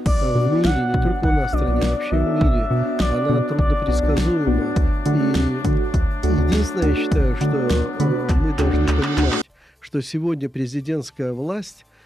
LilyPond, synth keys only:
\new Staff \with { instrumentName = "Synth keys" } { \time 4/4 \key b \phrygian \tempo 4 = 102 << { r1 | r1 | r1 | r4. b''8 a''8 g''8 fis''4 | } \\ { r8 <b d' fis'>16 <b d' fis'>16 r8 <b d' fis'>16 r8. <b d' fis'>16 <b d' fis'>16 r8 <b d' fis'>16 <b d' a'>16 | r8 <b d' fis'>16 <b d' fis'>16 r8 <b d' fis'>16 r8. <b d' fis'>16 <b d' fis'>16 r8 <b d' fis'>16 <b d' fis'>16 | r8 <a d' fis'>16 <a d' fis'>16 r8 <a d' fis'>16 r8. <a d' fis'>16 <a d' fis'>16 r8 <a d' fis'>16 <a d' fis'>16 | r8 <a d' fis'>16 <a d' fis'>16 r8 <a d' fis'>16 r8. <a d' fis'>16 <a d' fis'>16 r8 <a d' fis'>16 <a d' fis'>16 | } >> }